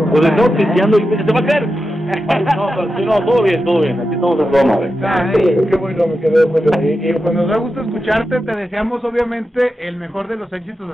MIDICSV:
0, 0, Header, 1, 3, 480
1, 0, Start_track
1, 0, Key_signature, -4, "minor"
1, 0, Tempo, 500000
1, 8195, End_track
2, 0, Start_track
2, 0, Title_t, "Tine electric piano"
2, 0, Program_c, 0, 4
2, 0, Control_c, 0, 64, 127
2, 0, Note_on_c, 0, 53, 65
2, 0, Note_on_c, 0, 60, 62
2, 0, Note_on_c, 0, 63, 56
2, 0, Note_on_c, 0, 68, 77
2, 42, Control_c, 0, 64, 0
2, 1631, Note_off_c, 0, 53, 0
2, 1635, Note_off_c, 0, 60, 0
2, 1639, Note_off_c, 0, 63, 0
2, 1642, Note_off_c, 0, 68, 0
2, 8195, End_track
3, 0, Start_track
3, 0, Title_t, "Ambient pad"
3, 0, Program_c, 1, 92
3, 0, Note_on_c, 1, 51, 76
3, 0, Note_on_c, 1, 56, 72
3, 0, Note_on_c, 1, 65, 89
3, 1639, Note_off_c, 1, 65, 0
3, 1644, Note_off_c, 1, 51, 0
3, 1644, Note_off_c, 1, 56, 0
3, 1676, Note_on_c, 1, 48, 80
3, 1676, Note_on_c, 1, 55, 70
3, 1676, Note_on_c, 1, 65, 87
3, 4935, Note_off_c, 1, 48, 0
3, 4935, Note_off_c, 1, 55, 0
3, 4935, Note_off_c, 1, 65, 0
3, 4967, Note_on_c, 1, 51, 80
3, 4967, Note_on_c, 1, 56, 72
3, 4967, Note_on_c, 1, 65, 89
3, 8195, Note_off_c, 1, 51, 0
3, 8195, Note_off_c, 1, 56, 0
3, 8195, Note_off_c, 1, 65, 0
3, 8195, End_track
0, 0, End_of_file